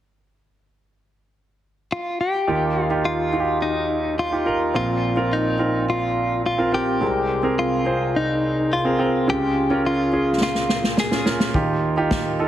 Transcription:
1.92 clean electric guitar F4
2.21 clean electric guitar G4
2.47 grand piano D#2 D#3 D#4 F4 G4
2.84 clean electric guitar F4
2.90 grand piano D#4 F4 G4
3.05 clean electric guitar F4
3.33 grand piano D#4 F4 F#4
3.40 grand piano G4
3.62 clean electric guitar D#4
4.19 clean electric guitar F4
4.32 grand piano D#4 F4 G4
4.46 grand piano D#4 F4 A#4
4.74 grand piano A#1 A#2 C4 F4 A#4, clean electric guitar F4
5.16 grand piano C4 F4 A#4
5.33 clean electric guitar D#4
5.59 grand piano C4 F4 A#4
5.90 clean electric guitar F4
6.46 clean electric guitar F4
6.58 grand piano C4 F4 A#4
6.72 grand piano C4 F4 A#4, clean electric guitar G4
7.01 grand piano C2 C3 G#3 C4 A#4
7.43 grand piano C4 G#4 A#4
7.59 clean electric guitar F4
7.86 grand piano C4 G#4 C5
8.16 clean electric guitar D#4
8.73 clean electric guitar F4
8.85 grand piano C4 G#4 A#4
8.99 grand piano C4 G#4 A#4
9.27 grand piano C#2 C#3 G#3 C#4 F4, clean electric guitar G4
9.70 grand piano C#4 F4 A#4
9.86 clean electric guitar F4
10.13 grand piano C#4 F4 G#4
10.41 clean electric guitar F4, snare
10.55 snare
10.69 snare
10.84 snare
10.97 clean electric guitar G#4, snare
11.11 grand piano C#4 F4 G#4, snare
11.25 grand piano C#4 F4 A#4, snare
11.40 snare
11.54 grand piano D#2 D#3 D#4 F4 G4, kick
11.97 grand piano D#4 F4 G4
12.11 kick, snare
12.39 grand piano D#4 F4 A4

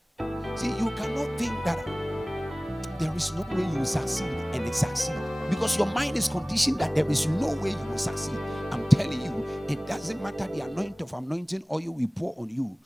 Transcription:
0.19 fingered electric bass G1, grand piano G2 A3 B3 E4 G4, horn section E3 A3 B3 E4, string section A3 B3 E4 G4, electric slide guitar E4, tonewheel organ B4 G5 A5 E6
0.43 horn section G3 B3 E4 G4, grand piano A3 B3 E4 G4, electric slide guitar G4
0.61 fingered electric bass B1
0.85 horn section A3 A4, electric slide guitar A4
1.02 fingered electric bass D2, horn section A3 D4 E4 A4, electric slide guitar A4
1.44 fingered electric bass F#1, horn section B3 D4 E4 B4, electric slide guitar B4
1.85 fingered electric bass G1, grand piano G2 G3 D4 E4 F#4, string section G3 D4 E4 G4, horn section A3 D4 E4 A4, electric slide guitar A4, tonewheel organ D5 F#5
2.10 grand piano G3 D4 E4 A4
2.26 fingered electric bass F#1, horn section G3 G4, electric slide guitar G4
2.51 horn section E3 B3 E4, electric slide guitar E4
2.68 fingered electric bass B1
3.09 fingered electric bass G1
3.50 fingered electric bass A1, grand piano A2 G3 B3 C#4 F#4, horn section E3 G3 C#4 E4, string section B3 C#4, electric slide guitar E4, tonewheel organ B4 G5 C#6
3.74 horn section G3 B3 C#4 G4, grand piano G3 B3 C#4 E4, electric slide guitar G4
3.92 fingered electric bass B1
4.15 horn section A3 C#4 E4 A4, electric slide guitar A4
4.33 fingered electric bass E2
4.57 horn section B3 E4 G4 B4, electric slide guitar B4
4.75 fingered electric bass C#2
4.99 horn section C4 F#4 A4 C5, electric slide guitar C5
5.15 fingered electric bass D2, grand piano D3 A3 C4 D4 F#4, string section A3 C4 D4 F#4, tonewheel organ C5 F#5 A5 D6
5.40 grand piano A3 C4 D4 F#4
5.56 fingered electric bass E2
5.97 fingered electric bass D2
6.39 fingered electric bass F#1
6.79 fingered electric bass G1, grand piano G2 A3 B3 E4 G4, horn section G3 G4, string section A3 B3 E4 G4, tonewheel organ D4 G4 A4 B4 E5, electric slide guitar G4

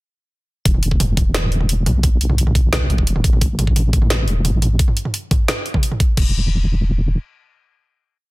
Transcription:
0.65 wobble bass E1, kick, closed hi-hat
0.74 mid tom
0.83 closed hi-hat
0.91 kick
1.00 closed hi-hat, mid tom
1.17 kick, closed hi-hat, mid tom
1.35 snare, closed hi-hat
1.43 mid tom
1.52 closed hi-hat
1.61 mid tom
1.69 closed hi-hat
1.86 wobble bass B1, closed hi-hat, mid tom
2.03 kick, closed hi-hat, mid tom
2.21 closed hi-hat
2.30 mid tom
2.38 closed hi-hat
2.47 mid tom
2.55 kick, closed hi-hat
2.73 snare, closed hi-hat, mid tom
2.90 wobble bass B1, closed hi-hat, mid tom
2.98 wobble bass E1, kick
3.07 closed hi-hat
3.16 mid tom
3.24 wobble bass A1, kick, closed hi-hat
3.33 mid tom
3.41 kick, closed hi-hat
3.59 closed hi-hat, mid tom
3.67 kick
3.76 closed hi-hat, mid tom
3.93 kick, closed hi-hat
4.02 mid tom
4.10 snare, closed hi-hat
4.19 mid tom
4.28 wobble bass E1, closed hi-hat
4.45 closed hi-hat, mid tom
4.53 wobble bass A1
4.62 closed hi-hat, mid tom
4.79 kick, closed hi-hat
4.88 mid tom
4.97 closed hi-hat
5.05 mid tom
5.14 closed hi-hat
5.31 kick, closed hi-hat, mid tom
5.48 snare, closed hi-hat, mid tom
5.66 closed hi-hat
5.74 kick, mid tom
5.83 closed hi-hat
5.92 mid tom
6.00 kick, closed hi-hat
6.17 wobble bass E1, kick, crash

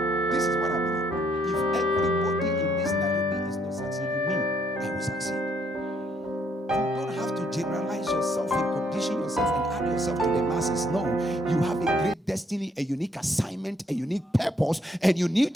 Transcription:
Already playing: grand piano D2 F3 B3 F4, clarinet A4
0.29 grand piano F3 B3 F4
0.71 grand piano F3 B3 F4
1.11 grand piano D#2, clarinet G4
1.54 grand piano G3 C4 D#4
1.96 grand piano F2
2.39 grand piano G#3 C#4, clarinet C#5
2.85 grand piano G2, clarinet D5
3.32 grand piano G3 B3 D4
3.77 grand piano C3, clarinet D5
4.27 grand piano G3 C4 D#4
4.75 grand piano G3 C4 D#4, clarinet C5
5.25 grand piano G3 C4 D#4
5.75 grand piano G3 C4 D#4
6.24 grand piano G3 C4 D#4
6.69 grand piano C3 G4 D#5 G5
7.16 grand piano G3 C4 D#4
7.63 grand piano G3 C4 D#4
8.07 grand piano G3 C4 D#4 D5 D6
8.51 grand piano G3 C4 D#4 C5 G5 C6
8.95 grand piano G3 C4 D#4
9.37 grand piano D2 B4 F5 B5
9.80 grand piano F3 B3 F4
10.20 grand piano F3 B3 F4 A4 A5
10.61 grand piano F3 B3 F4
11.04 grand piano F3 B3 F4
11.45 grand piano F3 B3 F4
11.87 grand piano D#2 G4 D#5 G5

